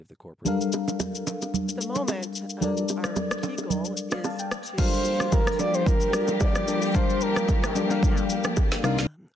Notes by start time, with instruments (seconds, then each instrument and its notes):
0.45 fm electric piano G3 D4 A4 A#4 F5, low conga, shaker
0.61 shaker
0.72 high bongo, shaker
0.88 low bongo, shaker
1.00 high bongo, low conga, shaker
1.15 shaker
1.27 low bongo, shaker
1.42 high bongo, shaker
1.54 low conga, shaker
1.69 shaker
1.81 shaker
1.95 low bongo, shaker
2.08 high bongo, shaker
2.23 shaker
2.35 shaker
2.50 shaker
2.61 fm electric piano G3 D4 A4 A#4 D5, low conga, shaker
2.77 shaker
2.89 high bongo, shaker
3.04 cross-stick, low bongo, shaker
3.16 high bongo, low conga, shaker
3.31 cross-stick, shaker
3.43 low bongo, shaker
3.58 high bongo, shaker
3.70 low conga, shaker
3.85 shaker
3.97 shaker
4.11 fm electric piano D5 F5, cross-stick, low bongo, shaker
4.24 fm electric piano F5 A5, high bongo, shaker
4.39 fm electric piano G5, shaker
4.51 cross-stick, shaker
4.66 shaker
4.78 string section F3 G3 A#3 G4, fm electric piano G3 D4 A4 A#4 F5, soft synth lead C5, kick, crash, low conga, shaker
4.93 shaker
5.05 shaker
5.20 cross-stick, low bongo, shaker
5.32 soft synth lead A#4, kick, high bongo, low conga, shaker
5.47 cross-stick, shaker
5.59 soft synth lead D5, low bongo, shaker
5.74 soft synth lead C5, shaker
5.86 soft synth lead A#4, kick, low conga, shaker
6.01 shaker
6.13 fm electric piano G3 D4 A4 A#4 D5, cross-stick, shaker
6.28 low bongo, shaker
6.40 soft synth lead D5, kick, high bongo, shaker
6.55 cross-stick, shaker
6.67 fm electric piano G3 D4 A4 A#4 D5, shaker
6.82 shaker
6.94 fm electric piano G3 D4 A#4 F5 A5, soft synth lead C5, kick, low conga, shaker
7.10 shaker
7.21 soft synth lead A#4, shaker
7.36 cross-stick, low bongo, shaker
7.48 kick, high bongo, low conga, shaker
7.64 cross-stick, shaker
7.75 fm electric piano G3 D4 A4 A#4 D5, low bongo, shaker
7.90 fm electric piano G3 D4 A4 A#4 F5, shaker
8.02 kick, low conga, shaker
8.17 shaker
8.30 shaker
8.44 cross-stick, low bongo, shaker
8.57 kick, high bongo, shaker
8.72 snare, shaker
8.83 string section C2 D#3 F4 D5, fm electric piano C3 G3 D4 D#4 A#4 F5, cross-stick, shaker
8.98 snare, shaker